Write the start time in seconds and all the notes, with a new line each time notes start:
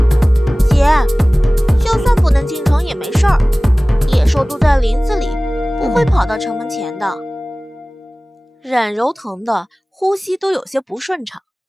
Already playing: A#1 F#4 G#4 A#4
0.11 muted conga, high conga, cabasa
0.22 kick, cabasa
0.35 muted conga, cabasa
0.47 high conga, low conga
0.59 F#1, cabasa
0.71 D#1, kick, muted conga, high conga, cabasa
0.84 cabasa
0.95 muted conga
1.09 cabasa
1.19 kick, muted conga, cabasa
1.33 D#1, high conga, cabasa
1.44 low conga
1.57 muted conga, cabasa
1.69 kick, low conga, cabasa
1.81 muted conga, cabasa
1.93 G#1, low conga
2.06 D#1, muted conga, cabasa
2.17 kick, cabasa
2.31 A#1, muted conga, cabasa
2.41 high conga
2.55 cabasa
2.66 kick, muted conga, high conga, cabasa
2.79 cabasa
2.90 muted conga
3.04 cabasa
3.15 kick, muted conga, cabasa
3.28 D#1, high conga, cabasa
3.40 low conga
3.53 muted conga, cabasa
3.64 A#1, kick, low conga, cabasa
3.78 muted conga, high conga, cabasa
3.89 D#1, high conga, low conga
4.01 muted conga, high conga, cabasa
4.13 kick, cabasa
4.25 C#2, muted conga, cabasa
4.37 high conga, low conga
4.50 cabasa
4.61 D#1 D#4 A#4 F5, kick
5.83 mid tom
5.96 floor tom
6.08 kick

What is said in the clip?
：“姐，就算不能进城也没事儿，野兽都在林子里，不会跑到城门前的。”冉柔疼的呼吸都有些不顺畅，